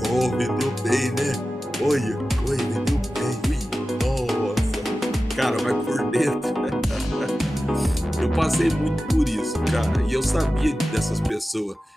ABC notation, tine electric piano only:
X:1
M:4/4
L:1/16
Q:"Swing 16ths" 1/4=106
K:G#m
V:1 name="Tine electric piano"
z2 [B,DFB] [B,DFG] z2 [B,DFG] z8 z | z2 [B,DFG] [B,DFB] z2 [B,DFG] z3 [B,DFG] [B,DFB] z2 [B,DFG] z | z2 [B,DFG] [B,DFB] z2 [B,DFG] [B,DFB] [B,DFG] [B,DFB] [B,DFG] [B,DFB] [B,DFG] [B,DFB] [B,DFG] [B,DFB] | z2 [B,DFG] [B,DFB] z2 [B,DFG] z8 z |
z2 [B,DFB] [B,DFG] z2 [B,DFG] z8 z |]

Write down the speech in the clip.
Oh, vendeu bem, né? Oi, oi, vendeu bem. Ui, nossa. Cara, mas por dentro. eu passei muito por isso, cara. E eu sabia dessas pessoas.